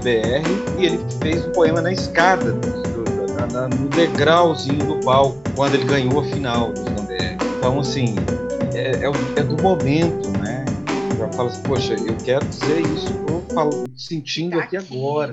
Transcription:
Already playing: 808-style bass B1, grand piano F#3 F#4
0.02 closed hi-hat
0.24 808-style bass B1, kick, closed hi-hat
0.44 grand piano B3 B4, snare, clap, closed hi-hat
0.56 808-style bass D2
0.67 808-style bass B1, kick, closed hi-hat
0.78 grand piano G3 G4
0.89 grand piano A3 A4, closed hi-hat
1.00 808-style bass B2
1.11 closed hi-hat
1.22 808-style bass B1, kick
1.32 808-style bass B1, grand piano B3 B4, kick, closed hi-hat
1.54 grand piano C#4 C#5, closed hi-hat
1.65 808-style bass B2, kick
1.76 closed hi-hat
1.98 808-style bass B1, kick, closed hi-hat
2.19 grand piano B3 B4, snare, clap, closed hi-hat
2.41 808-style bass B2, kick, closed hi-hat
2.52 grand piano A3 A4
2.63 808-style bass B1, grand piano B3 B4, kick, closed hi-hat
2.84 808-style bass B1, kick, closed hi-hat
3.06 808-style bass G1, grand piano G3 G4, kick, closed hi-hat
3.28 808-style bass G2, grand piano D3 D4, closed hi-hat
3.39 808-style bass G1, kick
3.50 closed hi-hat
3.72 808-style bass G1, kick, closed hi-hat
3.92 grand piano G3 G4, snare, clap, closed hi-hat
4.15 808-style bass G2, kick, closed hi-hat
4.26 grand piano E3 E4
4.37 grand piano F#3 F#4, closed hi-hat
4.59 closed hi-hat
4.69 808-style bass F#1, kick
4.80 808-style bass G1, grand piano G3 G4, kick, closed hi-hat
5.02 grand piano A3 A4, closed hi-hat
5.13 808-style bass G1, kick
5.24 closed hi-hat
5.35 808-style bass F#1
5.45 808-style bass G1, kick, closed hi-hat
5.56 closed hi-hat
5.67 grand piano G3 G4, snare, clap, closed hi-hat
5.88 808-style bass D2, kick, snare, clap, closed hi-hat
6.00 grand piano F#3 F#4
6.11 808-style bass G1, grand piano G3 G4, kick, closed hi-hat
6.32 808-style bass D2, kick, open hi-hat
6.54 808-style bass B1, grand piano B3 B4, kick, closed hi-hat
6.76 grand piano F#3 F#4, closed hi-hat
6.87 808-style bass B1, kick
6.98 closed hi-hat
7.19 808-style bass B1, kick, closed hi-hat
7.40 grand piano B3 B4, snare, clap, closed hi-hat
7.52 808-style bass D2
7.63 808-style bass B1, kick, closed hi-hat
7.74 grand piano G3 G4
7.85 grand piano A3 A4, closed hi-hat
7.95 808-style bass B2
8.07 closed hi-hat
8.17 808-style bass B1, kick
8.28 808-style bass B1, grand piano B3 B4, kick, closed hi-hat
8.50 grand piano C#4 C#5, closed hi-hat
8.61 808-style bass B2, kick
8.72 closed hi-hat
8.93 808-style bass B1, kick, closed hi-hat
9.14 grand piano B3 B4, snare, clap, closed hi-hat
9.36 808-style bass B2, kick, closed hi-hat
9.48 grand piano A3 A4
9.58 808-style bass B1, grand piano B3 B4, kick, closed hi-hat
9.80 808-style bass B1, kick, closed hi-hat
10.02 808-style bass G1, grand piano G3 G4, kick, closed hi-hat
10.24 808-style bass G2, grand piano D3 D4, closed hi-hat
10.35 808-style bass G1, kick
10.46 closed hi-hat
10.67 808-style bass G1, kick, closed hi-hat
10.88 grand piano G3 G4, snare, clap, closed hi-hat
11.11 808-style bass G2, kick, closed hi-hat
11.21 grand piano E3 E4
11.32 grand piano F#3 F#4, closed hi-hat
11.54 closed hi-hat
11.65 808-style bass F#1, kick
11.76 808-style bass G1, grand piano G3 G4, kick, closed hi-hat
11.97 grand piano A3 A4, closed hi-hat
12.08 808-style bass G1, kick
12.19 closed hi-hat
12.30 808-style bass F#1
12.41 808-style bass G1, kick, closed hi-hat
12.52 closed hi-hat
12.62 grand piano G3 G4, snare, clap, closed hi-hat
12.84 808-style bass D2, kick, snare, clap, closed hi-hat
12.95 grand piano F#3 F#4
13.06 808-style bass G1, grand piano G3 G4, kick, closed hi-hat
13.28 808-style bass D2, kick, open hi-hat
13.50 grand piano B3 B4, closed hi-hat
13.71 grand piano F#3 F#4, closed hi-hat

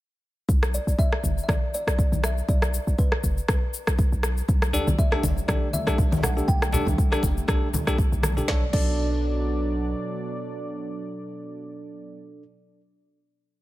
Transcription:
0.49 808-style bass B1, kick, shaker
0.63 cross-stick, shaker
0.74 kalimba D5, shaker
0.87 808-style bass B1, shaker
0.99 kalimba E5, kick, shaker
1.13 cross-stick
1.24 808-style bass F#1, kick, mid tom, shaker
1.38 shaker
1.44 kalimba E5
1.48 808-style bass B1, kalimba D5, kick, cross-stick, mid tom, shaker
1.74 kalimba D5, shaker
1.87 808-style bass B1, cross-stick, shaker
1.99 kick, shaker
2.12 808-style bass B1, mid tom, shaker
2.24 kalimba E5, cross-stick, shaker
2.38 shaker
2.49 808-style bass B1, kalimba D5, kick, shaker
2.62 cross-stick, shaker
2.74 shaker
2.87 808-style bass B1, shaker
2.98 kalimba B4, kick, shaker
3.12 cross-stick
3.24 808-style bass F#1, kick, shaker
3.38 shaker
3.48 808-style bass B1, kalimba B4, kick, cross-stick, shaker
3.74 shaker
3.87 808-style bass B1, cross-stick, shaker
3.99 kick, shaker
4.12 808-style bass B1, shaker
4.23 cross-stick, shaker
4.38 shaker
4.48 808-style bass B1, analog synth pad D3 G3 A3, kick, djembe tone, shaker
4.62 cross-stick, shaker
4.73 tine electric piano D4 G4 A4, kalimba D5, djembe bass, shaker
4.87 808-style bass B1, djembe tone, high conga, shaker
4.98 kalimba E5, kick, shaker
5.12 tine electric piano D4 G4 A4, cross-stick, djembe tone
5.23 808-style bass F#1, kick, mid tom, djembe slap, djembe bass, shaker
5.37 djembe tone, shaker
5.48 808-style bass B1, tine electric piano D4 G4 A4, kalimba D5, kick, cross-stick, mid tom, shaker
5.73 kalimba E5, high conga, djembe tone, shaker
5.87 808-style bass B1, tine electric piano D4 G4 A4, cross-stick, shaker
5.98 kick, djembe tone, low conga, shaker
6.12 808-style bass B1, mid tom, djembe slap, high conga, shaker
6.22 kalimba F#5, cross-stick, djembe tone, low conga, shaker
6.37 tine electric piano D4 G4 A4, shaker
6.48 808-style bass B1, kalimba G5, kick, shaker
6.62 cross-stick, djembe tone, shaker
6.72 tine electric piano D4 G4 A4, djembe slap, djembe bass, low conga, shaker
6.87 808-style bass B1, djembe tone, high conga, shaker
6.98 kick, shaker
7.12 tine electric piano D4 G4 A4, cross-stick, djembe tone, shaker
7.23 808-style bass F#1, kick, djembe slap, djembe bass, shaker
7.38 shaker
7.48 808-style bass B1, tine electric piano D4 G4 A4, kick, cross-stick, djembe tone, shaker
7.74 high conga, djembe tone, low conga, shaker
7.87 808-style bass B1, tine electric piano D4 G4 A4, cross-stick, shaker
7.98 kick, djembe tone, shaker
8.12 808-style bass B1, shaker
8.23 cross-stick, high conga, shaker
8.37 tine electric piano D4 G4 A4, djembe tone, low conga, shaker
8.48 808-style bass B1, analog synth pad B2 F#3 D4 D5, tine electric piano D4 A4 C#5, kalimba D5, kick, snare
8.73 808-style bass B1, tine electric piano D4 A4 D5, kalimba D5, kick, crash

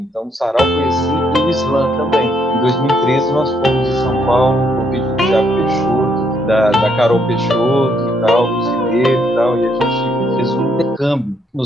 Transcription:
0.56 grand piano F2, glass harmonica A3 C4 F4 C5, clean electric guitar A4
0.97 grand piano C3
1.34 grand piano A3, clean electric guitar C5
2.12 grand piano F4, clean electric guitar A4
2.50 grand piano C4
2.90 grand piano F4, clean electric guitar A4
3.65 grand piano C2, glass harmonica G3 D#4, clean electric guitar G4
4.05 grand piano G2
4.44 grand piano C3
5.19 grand piano G3, clean electric guitar G4
5.59 grand piano D#3
5.97 grand piano G3
6.73 grand piano A#2, glass harmonica A#3 D4 F4, clean electric guitar A#4
7.12 grand piano F3
7.51 grand piano A#3, clean electric guitar D5
8.27 grand piano F4, clean electric guitar C5
8.65 grand piano D4
8.86 clean electric guitar A#4
9.03 grand piano F4, clean electric guitar C5
9.80 grand piano C3, glass harmonica E4 G4, clean electric guitar A#4
10.19 grand piano G3
10.59 grand piano E4

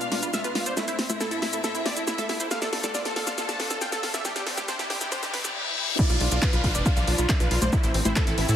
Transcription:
Already playing: string section B2 B3 D4 F4 F5, riser
0.01 synth pluck D4, supersaw synth F5, closed hi-hat, shaker
0.12 synth pluck D4, supersaw synth F4, snare, open hi-hat
0.23 supersaw synth F4, synth pluck B5, closed hi-hat, shaker
0.33 supersaw synth E5, synth pluck F5, snare, closed hi-hat, shaker
0.44 supersaw synth F4, synth pluck B4, closed hi-hat, shaker
0.55 supersaw synth F4, synth pluck F5, snare, open hi-hat
0.66 supersaw synth C5, synth pluck D5, closed hi-hat, shaker
0.77 string section A2 A3 C4 E4 E5, synth pluck A3, supersaw synth E4, snare, closed hi-hat, shaker
0.88 supersaw synth E4, synth pluck C5, closed hi-hat, shaker
0.99 synth pluck C4, snare, open hi-hat
1.10 supersaw synth E4, synth pluck C5, closed hi-hat, high conga, shaker
1.20 synth pluck E4, supersaw synth A4, snare, closed hi-hat, shaker
1.31 supersaw synth E4, synth pluck A4, closed hi-hat, shaker
1.42 supersaw synth E4, synth pluck E5, snare, open hi-hat
1.53 supersaw synth E4, synth pluck A4, closed hi-hat, shaker
1.64 synth pluck E4, supersaw synth A4, snare, closed hi-hat, shaker
1.75 synth pluck C4, supersaw synth E4, closed hi-hat, shaker
1.86 synth pluck C4, supersaw synth D5, snare, open hi-hat
1.97 supersaw synth E4, synth pluck A5, closed hi-hat, shaker
2.07 supersaw synth E4, synth pluck E5, snare, closed hi-hat, shaker
2.18 synth pluck A4, supersaw synth E5, closed hi-hat, high conga, shaker
2.29 supersaw synth E4, synth pluck E5, snare, open hi-hat
2.40 supersaw synth E4, synth pluck C5, closed hi-hat, shaker
2.51 string section D2 D3 F4 A4, synth pluck A3, supersaw synth F5, snare, closed hi-hat, shaker
2.62 supersaw synth A4, synth pluck D5, snare, closed hi-hat, shaker
2.73 synth pluck D4, supersaw synth A4, snare, open hi-hat
2.84 supersaw synth A4, synth pluck D5, snare, closed hi-hat, high conga, shaker
2.94 synth pluck F4, supersaw synth D5, snare, closed hi-hat, shaker
3.05 synth pluck A4, supersaw synth A4, snare, closed hi-hat, shaker
3.16 supersaw synth A4, synth pluck F5, snare, open hi-hat
3.27 synth pluck A4, supersaw synth F5, snare, closed hi-hat, shaker
3.38 synth pluck F4, supersaw synth A4, snare, closed hi-hat, shaker
3.49 synth pluck D4, supersaw synth A5, snare, closed hi-hat, shaker
3.60 synth pluck D4, supersaw synth A4, snare, open hi-hat
3.71 supersaw synth A4, synth pluck A5, snare, closed hi-hat, shaker
3.81 synth pluck F5, supersaw synth G5, snare, closed hi-hat, shaker
3.92 synth pluck A4, supersaw synth A4, snare, closed hi-hat, shaker
4.03 supersaw synth A4, synth pluck F5, snare, open hi-hat
4.14 synth pluck D5, supersaw synth E5, snare, closed hi-hat, shaker
4.25 string section C2 C3 D4 E4 G4, synth pluck G3, supersaw synth G4, snare, closed hi-hat, shaker
4.36 synth pluck G4, supersaw synth G4, snare, closed hi-hat, shaker
4.47 synth pluck C4, snare, open hi-hat
4.58 synth pluck G4, supersaw synth G4, snare, closed hi-hat, high conga, shaker
4.68 synth pluck D4, supersaw synth C5, snare, closed hi-hat, shaker
4.79 synth pluck E4, supersaw synth G4, snare, closed hi-hat, shaker
4.90 supersaw synth G4, synth pluck C5, snare, open hi-hat
5.01 synth pluck E4, supersaw synth G4, snare, closed hi-hat, shaker
5.12 synth pluck D4, supersaw synth C5, snare, closed hi-hat, reverse cymbal, shaker
5.23 synth pluck C4, supersaw synth G4, snare, closed hi-hat, shaker
5.34 synth pluck C4, supersaw synth B4, snare, open hi-hat
5.45 supersaw synth G4, synth pluck D5, snare, closed hi-hat, shaker
5.99 string section F3 B3 D4, synth pluck B3, supersaw synth D5, kick, closed hi-hat, crash, downlifter, shaker
6.10 analog synth bass B1, supersaw synth F4, synth pluck D5, closed hi-hat, shaker
6.20 analog synth bass B1, synth pluck D4, supersaw synth F4, open hi-hat
6.31 analog synth bass B1, supersaw synth F4, synth pluck D5, closed hi-hat, shaker
6.42 synth pluck F4, supersaw synth B4, kick, clap, closed hi-hat, shaker
6.53 analog synth bass B1, supersaw synth F4, synth pluck B4, closed hi-hat, shaker
6.64 analog synth bass B1, supersaw synth F4, synth pluck F5, kick, open hi-hat
6.75 analog synth bass F1, synth pluck B4, supersaw synth D5, closed hi-hat, shaker
6.86 supersaw synth F4, synth pluck F4, kick, closed hi-hat, shaker
6.97 analog synth bass B1, synth pluck D4, supersaw synth F5, closed hi-hat, shaker
7.07 analog synth bass B1, synth pluck D4, supersaw synth F4, open hi-hat
7.18 analog synth bass B1, supersaw synth F4, synth pluck B5, closed hi-hat, shaker
7.29 supersaw synth E5, synth pluck F5, kick, clap, closed hi-hat, shaker
7.40 analog synth bass B1, supersaw synth F4, synth pluck B4, closed hi-hat, shaker
7.51 analog synth bass B1, supersaw synth F4, synth pluck F5, open hi-hat
7.62 analog synth bass B1, supersaw synth C5, synth pluck D5, closed hi-hat, high conga, shaker
7.73 string section E3 A3 C4, synth pluck A3, supersaw synth E4, kick, closed hi-hat, shaker
7.84 analog synth bass A1, supersaw synth E4, synth pluck C5, closed hi-hat, shaker
7.94 analog synth bass A1, synth pluck C4, open hi-hat
8.05 analog synth bass A1, supersaw synth E4, synth pluck C5, closed hi-hat, high conga, shaker
8.16 synth pluck E4, supersaw synth A4, kick, clap, closed hi-hat, shaker
8.27 analog synth bass A1, supersaw synth E4, synth pluck A4, closed hi-hat, shaker
8.38 analog synth bass A1, supersaw synth E4, synth pluck E5, open hi-hat
8.49 analog synth bass A2, supersaw synth E4, synth pluck A4, open hi-hat, shaker

